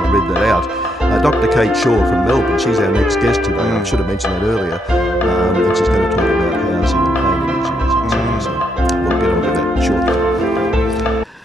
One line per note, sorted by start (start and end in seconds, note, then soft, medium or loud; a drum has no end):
0.00 0.69 C4 medium
0.00 0.70 E4 medium
0.00 0.20 E4 medium
0.00 0.19 C5 medium
0.00 0.20 E5 medium
0.04 0.19 C6 medium
0.04 bombo low medium
0.20 0.35 E4 soft
0.20 0.36 E5 medium
0.20 0.36 C6 medium
0.20 bombo rim soft
0.36 0.68 E4 loud
0.36 0.68 G4 medium
0.36 0.68 C5 medium
0.36 0.68 E5 medium
0.36 0.69 C6 loud
0.36 bombo rim medium
0.69 0.84 E4 medium
0.69 0.85 C5 medium
0.69 0.84 E5 medium
0.69 0.83 C6 medium
0.84 0.99 E4 soft
0.84 1.01 E5 medium
0.84 1.01 C6 medium
0.84 bombo rim medium
1.00 1.24 C4 medium
1.00 1.25 F4 medium
1.00 1.31 A4 medium
1.00 1.32 C5 medium
1.00 1.33 F5 medium
1.00 bombo low medium
1.18 bombo rim soft
1.24 1.31 G4 medium
1.24 1.36 C5 medium
1.32 1.65 F4 medium
1.32 1.49 A4 medium
1.32 1.65 A4 loud
1.32 1.48 C5 medium
1.32 1.47 F5 medium
1.32 bombo rim medium
1.48 1.63 C5 soft
1.48 1.64 F5 medium
1.64 1.96 F4 medium
1.64 1.94 A4 medium
1.64 1.95 C5 medium
1.64 1.95 F5 medium
1.68 1.97 D4 medium
1.82 bombo rim medium
1.95 2.32 F4 medium
1.95 2.13 A4 medium
1.95 2.12 C5 medium
1.95 2.11 F5 medium
1.95 bombo low medium
2.00 2.29 C4 medium
2.12 2.28 C5 soft
2.12 2.29 F5 soft
2.12 bombo rim soft
2.29 2.66 G4 medium
2.29 2.61 A4 medium
2.29 2.62 C5 medium
2.29 bombo rim medium
2.35 2.65 E4 medium
2.63 2.97 F4 medium
2.63 2.79 A4 medium
2.63 2.96 A4 medium
2.63 2.79 C5 medium
2.63 2.78 F5 medium
2.78 2.93 C5 soft
2.78 2.94 F5 medium
2.78 bombo rim medium
2.94 3.27 G4 medium
2.94 3.25 B4 medium
2.94 3.26 D5 medium
2.94 3.25 G5 medium
2.94 3.26 B5 medium
2.94 bombo rim soft
2.94 bombo low medium
2.98 3.66 D4 medium
2.98 3.65 G4 medium
3.13 bombo rim soft
3.26 3.43 B4 medium
3.26 3.43 D5 medium
3.26 3.43 G5 medium
3.26 3.41 B5 medium
3.26 bombo rim medium
3.42 3.57 B4 soft
3.42 3.57 D5 soft
3.42 3.58 B5 medium
3.58 3.91 G4 medium
3.58 3.90 B4 medium
3.58 3.90 D5 medium
3.58 3.89 G5 medium
3.58 3.90 B5 medium
3.76 bombo rim medium
3.90 4.08 B4 medium
3.90 4.07 D5 medium
3.90 4.07 G5 medium
3.90 4.07 B5 medium
3.90 bombo low medium
4.08 4.23 B4 soft
4.08 4.23 D5 medium
4.08 4.24 B5 medium
4.24 4.56 G4 medium
4.24 4.55 B4 medium
4.24 4.55 D5 medium
4.24 4.55 G5 medium
4.24 4.56 B5 medium
4.24 bombo rim medium
4.56 4.72 B4 medium
4.56 4.72 D5 medium
4.56 4.73 G5 medium
4.56 4.72 B5 medium
4.56 bombo rim soft
4.72 4.88 B4 soft
4.72 4.89 D5 soft
4.72 4.89 B5 medium
4.72 bombo rim medium
4.89 6.80 F2 medium
4.89 5.21 F4 medium
4.89 5.21 A4 medium
4.89 5.21 C5 medium
4.89 5.20 C5 loud
4.89 5.22 F5 medium
4.89 bombo low medium
5.06 bombo rim soft
5.21 5.53 A3 medium
5.21 5.52 F4 medium
5.21 5.38 A4 medium
5.21 5.52 A4 medium
5.21 5.38 C5 medium
5.21 5.37 F5 medium
5.21 bombo rim medium
5.38 5.53 C5 soft
5.38 5.54 F5 medium
5.54 5.86 F3 soft
5.54 6.16 F4 loud
5.54 5.85 A4 medium
5.54 5.85 C5 medium
5.54 5.61 C5 medium
5.54 5.86 F5 medium
5.60 6.15 A4 loud
5.70 bombo rim medium
5.86 6.18 A3 medium
5.86 6.03 A4 medium
5.86 6.02 C5 medium
5.86 6.01 F5 medium
5.86 bombo low medium
6.02 6.17 C5 soft
6.02 6.18 F5 soft
6.02 bombo rim soft
6.17 6.50 C4 medium
6.17 6.50 E4 medium
6.17 6.50 G4 medium
6.17 6.50 A4 medium
6.17 6.50 C5 medium
6.17 bombo rim medium
6.51 6.83 A3 medium
6.51 6.83 D4 medium
6.51 6.57 G4 medium
6.51 6.67 A4 medium
6.51 6.66 C5 medium
6.51 6.65 F5 medium
6.56 6.82 F4 medium
6.66 6.81 C5 soft
6.66 6.82 F5 medium
6.82 7.46 C3 medium
6.82 7.15 E4 medium
6.82 8.43 E4 medium
6.82 7.15 G4 medium
6.82 7.14 C5 medium
6.82 7.15 E5 medium
6.82 7.16 C6 medium
6.82 bombo low medium
6.87 8.44 C4 medium
6.99 bombo rim soft
7.14 7.47 G3 medium
7.14 7.31 E4 medium
7.14 7.32 C5 medium
7.14 7.31 E5 medium
7.14 7.30 C6 medium
7.14 bombo rim medium
7.31 7.46 E4 soft
7.31 7.47 E5 soft
7.31 7.47 C6 soft
7.47 7.80 C3 soft
7.47 7.78 E4 medium
7.47 7.81 G4 medium
7.47 7.78 C5 medium
7.47 7.79 E5 medium
7.47 7.80 C6 medium
7.65 bombo rim medium
7.79 8.13 G3 soft
7.79 7.96 E4 medium
7.79 7.96 C5 medium
7.79 7.95 E5 medium
7.79 7.94 C6 medium
7.79 bombo low medium
7.96 8.11 E4 soft
7.96 8.11 E5 soft
7.96 8.11 C6 medium
7.96 bombo rim soft
8.11 8.44 C3 medium
8.11 8.44 E4 loud
8.11 8.45 G4 medium
8.11 8.44 C5 medium
8.11 8.44 E5 medium
8.11 8.44 C6 medium
8.11 bombo rim medium
8.45 8.77 G3 medium
8.45 8.61 E4 medium
8.45 8.62 C5 medium
8.45 8.60 E5 medium
8.45 8.59 C6 medium
8.60 8.75 E4 soft
8.60 8.78 E5 soft
8.60 8.78 C6 soft
8.60 bombo rim medium
8.76 10.69 F2 medium
8.76 9.09 C4 medium
8.76 9.09 A4 medium
8.76 9.09 C5 medium
8.76 9.10 F5 medium
8.76 bombo low medium
8.81 9.15 F4 medium
8.95 bombo rim soft
9.10 9.42 A3 medium
9.10 9.43 F4 medium
9.10 9.27 A4 medium
9.10 9.44 A4 medium
9.10 9.25 C5 medium
9.10 9.24 F5 medium
9.10 bombo rim medium
9.25 9.42 C5 soft
9.25 9.42 F5 medium
9.41 9.75 F3 medium
9.41 9.73 D4 medium
9.41 9.50 G4 medium
9.41 9.74 A4 medium
9.41 9.75 C5 medium
9.41 9.75 F5 medium
9.49 9.74 F4 medium
9.75 10.08 A3 medium
9.75 10.06 C4 medium
9.75 10.09 F4 medium
9.75 9.92 A4 medium
9.75 9.91 C5 medium
9.75 9.90 F5 medium
9.75 bombo low medium
9.92 10.07 C5 soft
9.92 10.07 F5 medium
9.92 bombo rim soft
10.06 10.40 C4 medium
10.06 10.40 F4 medium
10.06 10.38 A4 medium
10.06 10.40 A4 loud
10.06 10.39 C5 medium
10.06 10.40 F5 medium
10.06 bombo rim medium
10.38 10.72 A3 medium
10.38 10.70 E4 medium
10.38 10.75 G4 medium
10.38 10.56 A4 medium
10.38 10.56 C5 medium
10.38 10.55 F5 medium
10.57 10.71 C5 medium
10.57 10.72 F5 medium
10.57 bombo rim soft
10.73 11.24 A2 medium
10.73 11.05 E4 medium
10.73 11.05 A4 medium
10.73 11.06 C5 medium
10.73 10.78 C5 medium
10.73 11.04 E5 medium
10.73 11.05 A5 medium
10.73 bombo low medium
10.77 11.24 A4 medium
11.04 11.24 C4 medium
11.04 11.22 E4 medium
11.04 11.22 A4 medium
11.04 11.22 E5 medium
11.04 11.22 A5 medium
11.04 bombo rim medium